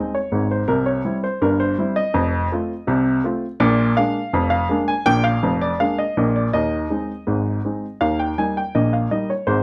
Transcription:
upright piano
Already playing: G#3 C4 D#4 D#5
0.15 C#5
0.32 G#1 G#2
0.51 C5
0.68 C2 C3 A#4
0.86 C#5
1.05 G3 C4 E4
1.24 C5
1.42 G1 G2 A#4
1.60 C5
1.78 G3 C4 E4
1.96 D#5
2.14 F1 F2
2.52 A3 C4 F4
2.87 C2 C3
3.24 A3 C4 F4
3.60 A#1 A#2 D5
3.97 G#3 A#3 D4 F5
4.33 F1 F2
4.50 F5
4.69 G#3 A#3 D4
4.88 G#5
5.06 A#1 A#2 G5
5.24 F5
5.43 F1 F2
5.61 D5
5.80 G#3 A#3 D4 F5
5.98 D#5
6.17 A#1 A#2
6.36 D5
6.53 D#2 D#3 D#5
6.90 G#3 C4 D#4
7.27 G#1 G#2
7.65 G#3 C4 D#4
8.01 D#2 D#3 F5
8.19 G5
8.38 G3 A#3 D#4 G#5
8.57 G5
8.75 A#1 A#2 D#5
8.93 F5
9.11 G3 A#3 D#4 D#5
9.30 C#5
9.47 G#1 G#2 C5

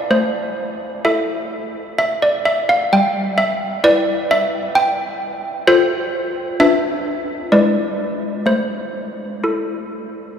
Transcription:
handbells
Already playing: D5
0.10 A3 C5
1.05 E4 A4 E5
1.98 E5
2.22 D5
2.45 E5
2.69 F5
2.93 G3 G5
3.38 E5
3.84 E4 B4 D5
4.31 E5
4.75 G5
5.67 F4 A4 C5
6.60 D4 F4 B4 E5
7.52 G#3 E4 B4 D5
8.46 A3 C5
9.44 E4 A4

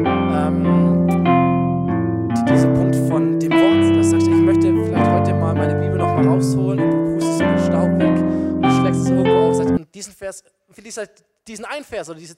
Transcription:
hollow-body jazz guitar
0.04 F2 F3 G3 D4 G4
0.64 F3 D4
1.08 G4
1.25 C3 F4
1.88 A2
2.30 A#2
2.47 C3 E3 A3 D4
3.10 E3
3.51 E4
3.71 G2
4.32 E3
4.75 A3
4.94 G2 D3 A#3 D4 F4
5.56 D3 D4
5.99 F4
6.17 C3 A3
6.78 E3 D4
7.21 E4
7.39 F2 F3 G3 D4
8.00 F3 D#4
8.63 C3 G4
9.06 C4
9.25 A4
9.66 F2

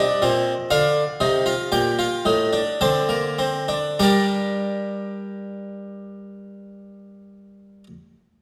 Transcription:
harpsichord
Already playing: D#5
0.00 D4
0.22 A#2 C4
0.71 D3 D4 F5
1.20 C3 D#4
1.46 F4
1.72 A#2 G4 G5
1.99 F4
2.25 A2 D#4
2.53 D4
2.81 D3 C4 A5
3.09 A#3
3.39 C4
3.68 D4
3.99 G3 D4 G4 A#4 D5

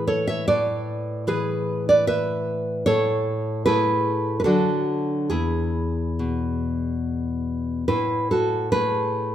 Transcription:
nylon-string guitar
Already playing: A2 E3
0.07 A4 C#5
0.27 C#5 E5
0.48 A2 B4 D5
1.27 E3 G#4 B4
1.89 B4 D5
2.07 B4 E5
2.86 A2 A4 C#5
3.66 A3 E4 G#4 B4
4.40 B4
4.44 D3 F#3 D4 F#4 A4
5.30 E2 E4 G#4
6.19 B2
7.88 A2 E4 B4
8.31 F#4 A4
8.72 A3 G#4 B4

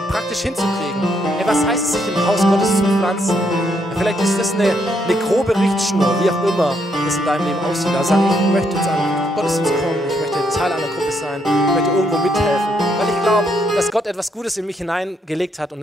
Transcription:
harpsichord
Already playing: F3
0.14 C5
0.58 G3 A#4
1.02 F3
1.24 D#3
1.48 D3 A4
1.93 A3 C5
2.16 F3 D5
2.38 G3
2.61 A3
2.84 G3
3.28 F3 A4
3.51 E3
3.96 F3
4.18 G3 A#4
4.64 A3 C5
4.86 A#3
5.09 A3
5.55 G3
6.00 F3 D5
6.47 C5
6.70 A#4
6.93 D3 D5
7.39 F3
7.62 E3
7.85 F3 C5
8.08 G3
8.30 F3 A#4
8.75 E3 G4
8.97 D3
9.42 E3
9.64 C#3 A4
10.09 A#4
10.32 G4
10.55 A4
10.78 A#4
11.00 A4
11.45 D3 G4
11.67 F4
12.12 G4
12.34 G#3 G#4
12.79 F3 A#4
13.01 G4
13.23 G#4
13.46 A#4
13.68 G#4

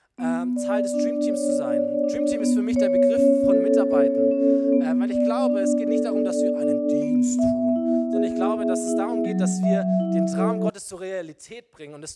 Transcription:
vibraphone
0.18 B3
0.56 D5
0.94 D4
1.30 C#5
1.67 D5
2.04 D4
2.40 B3
2.76 C#5
3.14 C#4
3.52 A4
3.91 C#5
4.32 C#4
4.72 B3
5.11 D5
5.50 D4
5.88 A4
6.26 D5
6.63 D4
7.02 B3
7.39 E5
7.76 E4
8.13 G#4
8.50 E5
8.88 E4
9.25 F#3
9.63 E5
10.00 E4
10.37 A4

